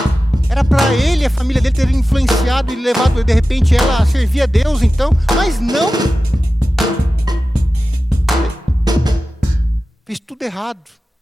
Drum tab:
CC |------------------------------------------------------------------------------------------------|------------------------------------------------------------------------------------------------|------------------------------------------------------------------------------------------------|------------------------------------------------------------------------------------------------|
HH |x-----------------------x-----------------------x-----------x-----x-----x-----------x-----------|x-----------x-----------x-----------------------x-----------x-----------x-----------o-----------|x-----------------------x-----------------------x-----------x-----x-----x-----------x-----------|x-----------x--x--x--x--x-----------------------x-----------x-----------------------------------|
CP |------------------------------------------------x-----------------------------------------------|------------------------------------------------x-----------------------------------------x-----|------------------------------------------------x-----------------------------------------------|------------------------------------------------x-----------------------------------------------|
SD |------------------------------------------------o-----------------------------------------------|------------------------------------------------o-----------------------r-----------------o-----|------------------------------------------------o-----------------------------------------------|------------------------------------------------o-----------------------o---o---o---o---o---o---|
BD |o-----------------o-----------------o-----o-----------------o-----------------------------------|o-----------------o-----------------o-----------------------------------------------------------|o-----------------o-----------------o-----o-----------------o-----------------------------------|o-----------------o-----------------o-----------------------------------------------------------|

CC |------------------------------------------------------------------------------------------------|------------------------------------------------------------------------------------------------|------------------------x-----------------------------------------------------------------------|
HH |x-----------x-----------x-----------x-----------x---x---x---x-----------x-----------------------|x-----------o-----------x-----------x-----------x-----------x-----------------------------------|------------------------------------------------------------------------------------------------|
CP |------------------------------------------------x-----------------------------------------------|------------------------------------------------x-----------------------------------------------|------------------------------------------------------------------------------------------------|
SD |------------------------------------------------o-----------------------------r-----------------|------------------------------------------------o-----------------------------------o-----------|o-----------------------------------------------------------------------------------------------|
BD |o-----------------o-----------------o-----------------------o-----------------------------------|o-----------------------------------o-----------------------------------o-----------------o-----|o-----------------------o-----------------------------------------------------------------------|